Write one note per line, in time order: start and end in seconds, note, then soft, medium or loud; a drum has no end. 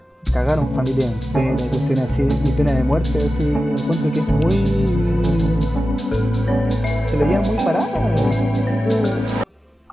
0.25 1.70 B1 medium
0.25 6.08 D3 medium
0.25 9.44 A3 medium
0.25 9.44 B3 medium
0.25 9.44 B4 medium
0.25 3.16 B4 medium
0.25 6.08 F#5 medium
0.25 maracas medium
0.49 maracas soft
0.61 0.85 D3 medium
0.61 0.86 A3 medium
0.61 0.86 C#4 medium
0.86 maracas medium
1.00 maracas medium
1.21 maracas soft
1.34 1.59 D3 medium
1.34 1.59 A3 medium
1.34 1.59 C#4 loud
1.58 maracas medium
1.71 1.96 D3 medium
1.71 1.96 A3 medium
1.71 1.96 C#4 medium
1.71 maracas medium
1.95 maracas soft
2.09 3.53 B1 medium
2.29 3.51 D3 medium
2.29 3.51 A3 medium
2.29 3.52 C#4 medium
2.29 maracas medium
2.45 maracas medium
2.67 maracas soft
3.05 maracas medium
3.19 6.09 A4 medium
3.19 maracas medium
3.40 maracas soft
3.54 4.24 D3 medium
3.54 4.25 A3 medium
3.54 4.25 C#4 medium
3.77 maracas medium
3.92 maracas medium
4.14 maracas soft
4.27 5.92 A1 medium
4.27 5.17 D3 medium
4.27 5.18 A3 medium
4.27 5.18 C#4 medium
4.50 maracas medium
4.66 maracas medium
4.87 maracas soft
5.23 5.71 D3 medium
5.23 5.71 A3 medium
5.23 5.72 C#4 medium
5.23 maracas medium
5.39 maracas soft
5.61 maracas soft
5.74 6.44 G3 medium
5.74 6.44 B3 medium
5.74 6.45 C#4 medium
5.98 maracas medium
6.11 7.55 A1 medium
6.11 9.44 E4 medium
6.11 6.45 A4 medium
6.11 9.44 C#5 medium
6.11 9.44 G5 medium
6.11 maracas medium
6.34 maracas soft
6.47 6.71 G3 medium
6.47 6.72 B3 medium
6.47 6.72 C#4 medium
6.47 6.81 C#5 medium
6.71 maracas medium
6.84 7.55 E5 medium
6.84 maracas medium
7.07 maracas soft
7.21 7.45 G3 medium
7.21 7.45 B3 medium
7.21 7.45 C#4 loud
7.44 maracas medium
7.58 7.82 G3 medium
7.58 7.82 B3 medium
7.58 7.82 C#4 medium
7.58 7.93 G5 medium
7.58 maracas medium
7.80 maracas soft
7.95 9.38 A1 medium
8.16 9.37 G3 medium
8.16 9.38 B3 medium
8.16 9.38 C#4 loud
8.16 maracas medium
8.31 8.64 E5 medium
8.31 maracas medium
8.54 maracas soft
8.67 9.02 C#5 medium
8.90 maracas medium
9.04 9.38 A4 medium
9.04 noise sweep medium
9.04 maracas medium
9.27 maracas soft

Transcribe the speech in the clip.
Cagaron familia entera y cuestiones así. Y pena de muerte, así, encuentro que es muy. Se le lleva muy barata. Mm,